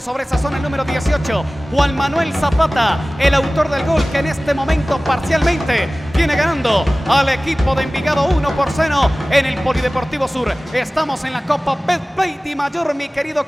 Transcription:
0.33 1.04 D2 medium
0.33 kick loud
0.33 floor tom medium
0.52 floor tom medium
0.88 floor tom medium
1.05 1.41 D2 medium
1.05 kick loud
1.05 floor tom medium
1.24 floor tom medium
1.42 1.78 D2 medium
1.78 2.14 D2 medium
1.78 kick loud
1.78 floor tom medium
1.97 mid tom medium
2.16 2.51 F#2 medium
2.16 mid tom medium
2.34 floor tom medium
2.52 2.87 D2 medium
2.52 kick loud
2.72 mid tom medium
2.89 3.24 D2 medium
2.89 floor tom medium
3.24 3.95 D2 medium
3.24 kick loud
3.24 floor tom medium
3.43 floor tom medium
3.79 floor tom medium
3.97 4.33 D2 medium
3.97 kick loud
3.97 snare medium
3.97 floor tom medium
4.15 floor tom medium
4.35 4.69 D2 medium
4.69 5.05 D2 medium
4.69 kick loud
4.69 floor tom medium
4.88 mid tom medium
5.06 5.41 F#2 medium
5.06 floor tom medium
5.06 mid tom medium
5.23 floor tom medium
5.41 5.77 D2 medium
5.41 kick loud
5.41 snare medium
5.41 mid tom medium
5.60 floor tom medium
5.60 mid tom medium
5.78 6.14 D2 medium
5.78 floor tom medium
6.14 6.85 D2 medium
6.14 kick loud
6.14 floor tom medium
6.33 floor tom medium
6.69 floor tom medium
6.86 7.21 D2 medium
6.86 kick medium
6.86 floor tom medium
7.06 floor tom medium
7.22 7.57 D2 medium
7.59 7.94 D2 medium
7.59 kick loud
7.59 floor tom medium
7.77 mid tom medium
7.94 8.30 E2 medium
7.94 mid tom medium
8.12 floor tom medium
8.31 8.66 D2 medium
8.31 kick loud
8.49 mid tom medium
8.66 9.01 D2 medium
8.66 floor tom medium
9.02 9.72 D2 medium
9.02 kick loud
9.02 floor tom medium
9.20 floor tom medium
9.57 floor tom medium
9.74 10.09 D2 medium
9.74 kick loud
9.74 snare medium
9.74 floor tom medium
9.93 floor tom medium
10.10 10.45 D2 medium
10.46 10.81 D2 medium
10.46 kick loud
10.46 snare medium
10.65 snare medium
10.83 11.17 E2 medium
11.01 high tom medium
11.19 11.53 D2 medium
11.19 kick loud
11.19 mid tom medium
11.54 11.89 D2 medium
11.54 floor tom medium
11.73 floor tom medium

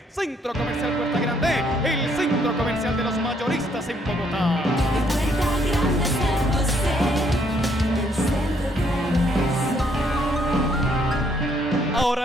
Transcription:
0.54 1.12 D3 loud
0.54 1.12 D4 loud
0.54 kick loud
0.54 crash medium
0.84 crash medium
1.14 1.37 D3 medium
1.14 snare loud
1.14 crash medium
1.42 1.71 C3 medium
1.42 1.71 C4 loud
1.42 kick loud
1.42 crash medium
1.71 1.95 D3 medium
1.71 kick medium
1.71 crash medium
2.00 2.59 D3 medium
2.00 2.60 D4 loud
2.00 crash medium
2.30 snare loud
2.30 crash loud
2.58 3.17 A3 loud
2.58 3.17 A4 loud
2.58 kick loud
2.58 crash medium
2.88 kick loud
2.88 crash medium
3.18 crash medium
3.47 snare loud
3.47 crash medium
3.77 crash medium
4.05 4.34 F3 medium
4.05 4.35 F4 loud
4.05 kick loud
4.05 crash medium
4.35 muted distorted electric guitar stroke medium
4.35 crash medium
4.64 4.93 C3 loud
4.64 4.94 C4 loud
4.64 snare loud
4.64 crash medium
4.94 muted distorted electric guitar stroke medium
4.94 crash medium
5.23 5.81 D3 medium
5.23 5.82 D4 loud
5.23 kick loud
5.23 crash medium
5.52 crash medium
5.82 6.06 D3 medium
5.82 snare loud
5.82 crash medium
6.10 6.40 C3 loud
6.10 6.40 C4 loud
6.10 kick loud
6.10 crash medium
6.41 6.65 D3 medium
6.41 kick loud
6.41 crash medium
6.70 7.29 D3 medium
6.70 7.29 D4 medium
6.70 crash medium
6.99 snare loud
6.99 crash medium
7.29 7.87 A3 medium
7.29 7.88 A4 loud
7.29 kick loud
7.29 crash medium
7.59 kick loud
7.59 crash medium
7.88 crash medium
8.17 snare loud
8.17 crash medium
8.47 crash medium
8.76 9.05 F3 medium
8.76 9.06 F4 medium
8.76 kick loud
8.76 crash medium
9.06 muted distorted electric guitar stroke medium
9.06 crash medium
9.35 9.64 C3 medium
9.35 9.65 C4 medium
9.35 snare loud
9.35 crash medium
9.65 muted distorted electric guitar stroke medium
9.65 crash medium
9.94 10.51 D3 medium
9.94 10.53 D4 loud
9.94 kick loud
9.94 crash medium
10.24 crash medium
10.53 10.77 D3 medium
10.53 snare loud
10.53 crash medium
10.83 11.12 C3 medium
10.83 11.12 C4 loud
10.83 kick loud
10.83 crash medium
11.12 11.36 D3 medium
11.12 kick medium
11.12 crash medium
11.41 11.99 D3 medium
11.41 12.00 D4 loud
11.41 crash medium
11.71 snare loud
11.71 crash medium
12.00 12.04 A3 medium

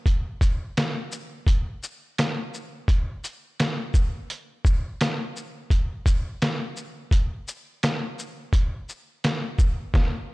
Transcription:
0.06 kick loud
0.06 closed hi-hat medium
0.41 kick loud
0.41 closed hi-hat medium
0.41 shaker medium
0.77 snare loud
0.77 closed hi-hat medium
1.12 shaker medium
1.47 kick medium
1.47 closed hi-hat medium
1.83 shaker medium
2.18 snare loud
2.18 closed hi-hat medium
2.54 shaker soft
2.88 kick loud
2.88 closed hi-hat medium
3.24 closed hi-hat medium
3.24 shaker medium
3.60 snare loud
3.60 closed hi-hat medium
3.94 kick medium
3.94 shaker medium
4.30 closed hi-hat medium
4.65 kick medium
4.65 shaker medium
5.01 snare loud
5.01 closed hi-hat medium
5.36 shaker soft
5.70 kick loud
5.70 closed hi-hat medium
6.06 kick loud
6.06 closed hi-hat medium
6.06 shaker medium
6.42 snare loud
6.42 closed hi-hat medium
6.77 shaker medium
7.11 kick loud
7.11 closed hi-hat medium
7.48 shaker medium
7.83 snare loud
7.83 closed hi-hat medium
8.19 shaker medium
8.53 kick loud
8.53 closed hi-hat medium
8.89 shaker medium
9.24 snare loud
9.24 closed hi-hat medium
9.59 kick medium
9.59 shaker soft
9.94 kick loud
9.94 snare medium

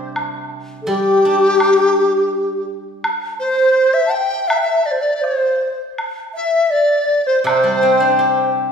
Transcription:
0.00 0.88 C3 medium
0.00 0.35 G3 soft
0.00 0.53 C4 soft
0.00 0.71 D4 soft
0.00 0.89 G4 soft
0.16 high woodblock medium
0.82 0.91 A4 medium
0.87 3.03 G3 medium
0.87 2.64 G4 medium
0.87 2.69 G4 loud
1.25 2.69 D4 soft
1.60 high woodblock medium
3.04 high woodblock medium
3.40 3.95 C5 medium
3.45 4.04 C5 medium
3.94 4.13 E5 medium
4.06 4.16 A5 medium
4.12 4.49 G5 medium
4.12 4.53 G5 medium
4.48 4.61 E5 medium
4.48 4.58 E5 medium
4.48 high woodblock medium
4.57 4.67 G5 medium
4.61 4.87 E5 medium
4.66 4.86 E5 medium
4.86 4.99 D5 medium
4.86 4.93 D5 medium
4.91 5.02 C5 medium
5.00 5.26 D5 medium
5.00 5.23 D5 medium
5.21 5.78 C5 medium
5.21 5.80 C5 medium
5.21 low woodblock soft
5.98 high woodblock medium
6.34 6.72 E5 medium
6.34 6.74 E5 medium
6.70 7.29 D5 medium
6.70 7.28 D5 medium
7.27 7.46 C5 medium
7.27 7.45 C5 medium
7.44 8.71 C3 medium
7.44 8.51 C5 medium
7.44 8.52 C5 medium
7.44 high woodblock medium
7.63 8.71 G3 soft
7.83 8.71 C4 soft
8.00 8.71 D4 soft
8.19 8.71 G4 soft

